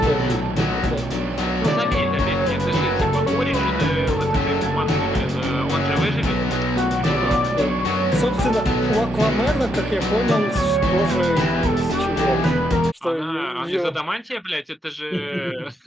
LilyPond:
<<
  \new Staff \with { instrumentName = "Analog synth lead" } { \time 4/4 \key b \minor \tempo 4 = 111 a'4 r2 d''8 cis''8~ | cis''8 b'4 a'8 cis''8 b'4 a'8~ | a'2~ a'8 r4. | r8 fis'8 d''4 cis''4 b'8 a'8~ |
a'4 r2 d''8 cis''8~ | cis''8 b'4 a'8 g'4 b'8 ais'8 | }
  \new Staff \with { instrumentName = "Overdriven electric guitar" } { \time 4/4 \key b \minor <b, fis a d'>8 a8 fis'8 a8 d'8 fis8 a8 fis8 | fis8 a8 fis'8 a8 cis'8 fis8 a8 fis8 | fis8 a8 fis'8 a8 cis'8 fis8 a8 b,8 | b,8 a8 fis'8 a8 d'8 fis8 a8 fis8 |
b,8 a8 fis'8 a8 d'8 fis8 a8 fis8 | e8 b8 g'8 b8 d'8 e8 b8 e8 | }
  \new Staff \with { instrumentName = "Overdriven electric guitar" } { \clef bass \time 4/4 \key b \minor <b, fis b>8 <b, fis>8 <b, fis b>8 <b, fis>8 <b, fis>8 <b, fis b>8 <b, fis>8 <b, fis>8 | <fis, cis fis>8 <fis, cis>8 <fis, cis fis>8 <fis, cis>8 <fis, cis>8 <fis, cis fis>8 <fis, cis>8 <fis, cis>8 | <fis, cis fis>8 <fis, cis>8 <fis, cis fis>8 <fis, cis>8 <fis, cis>8 <fis, cis fis>8 <fis, cis>8 <b, fis b>8 | <b, fis b>8 <b, fis>8 <b, fis b>8 <b, fis>8 <b, fis>8 <b, fis b>8 <b, fis>8 <b, fis>8 |
<b, fis b>8 <b, fis>8 <b, fis b>8 <b, fis>8 <b, fis>8 <b, fis b>8 <b, fis>8 <b, fis>8 | <e, b, e>8 <e, b,>8 <e, b, e>8 <e, b,>8 <e, b,>8 <e, b, e>8 <e, b,>8 <e, b,>8 | }
  \new Staff \with { instrumentName = "Picked electric bass" } { \clef bass \time 4/4 \key b \minor b,,8 b,,8 b,,8 b,,8 b,,8 b,,8 a,8 fis,8 | fis,,8 fis,,8 fis,,8 fis,,8 fis,,8 cis,8 fis,,8 fis,,8 | fis,,8 fis,,8 fis,,8 fis,,8 fis,,8 fis,,8 e,8 b,,8 | b,,8 b,,8 b,,8 b,,8 b,,8 fis,8 b,,8 b,,8 |
b,,8 b,,8 b,,8 b,,8 b,,8 b,,8 a,8 d,8 | e,,8 e,,8 e,,8 e,,8 e,,8 b,,8 e,,8 e,,8 | }
  \new DrumStaff \with { instrumentName = "Drums" } \drummode { \time 4/4 <hh bd>16 sn16 hh8 <hh sn>8 <hh bd>16 hh16 hh8 hh8 <hh sn>8 <hh bd>8 | <hh bd>8 hh16 hh16 <hh sn>8 <hh bd>16 hh16 hh8 hh8 <hh sn>8 <hh bd>16 hh16 | <hh bd>8 hh8 <hh sn>8 <hh bd>16 hh16 hh8 hh8 <hh sn>8 <hh bd>8 | hh8 hh16 hh16 <hh sn>8 <hh bd>16 hh16 hh8 hh8 <hh sn>8 <hh bd>16 hh16 |
<hh bd>16 sn16 hh8 <hh sn>8 <hh bd>16 hh16 hh8 hh8 <hh sn>8 <hh bd>8 | <hh bd>16 sn16 hh16 hh16 <hh sn>8 <hh bd>16 hh16 hh8 hh8 <hh sn>8 <hh bd>16 hh16 | }
>>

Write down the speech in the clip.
Справедливости был потом. Да. Ну, заметь, опять-таки, это же типа оригин э, вот этой манты, блин, э, он же выживет. Ну да. нормально. Да. Собственно, у Аквамена, как я понял, с- кожа из, из чего? Что Она, а её- из адамантия, блядь, это же...